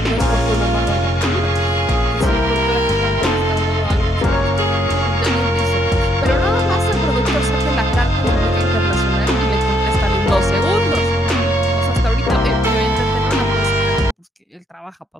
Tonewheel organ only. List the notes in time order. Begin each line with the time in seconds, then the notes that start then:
Already playing: A4 D#5 F5 C6
0.21 A#4 F5 G#5 C#6
2.23 A#4 E5 G5 C6
3.24 A4 F5 C6
4.25 A#4 C#5 C#6
6.25 C5 A5 D#6
10.27 A#3 C#5 C#6
12.31 E5 G5 C6